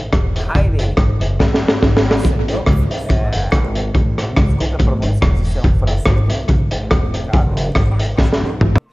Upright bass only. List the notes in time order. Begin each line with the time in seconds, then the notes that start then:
0.13 E1
0.55 F#1
0.98 G#1
1.20 F#1
1.40 A1
1.63 G#1
1.83 G#1
2.24 A1
2.67 C#2
2.90 B1
3.10 A1
3.34 F#1
3.52 G#1
3.94 A1
4.37 C#2
4.60 B1
4.80 A1
5.03 G#1
5.22 E1
5.64 F#1
6.06 G#1
6.29 B1
6.49 C#2
6.72 A1
6.91 E1
7.33 F#1
7.76 G#1
8.19 A1
8.41 B1
8.61 G#1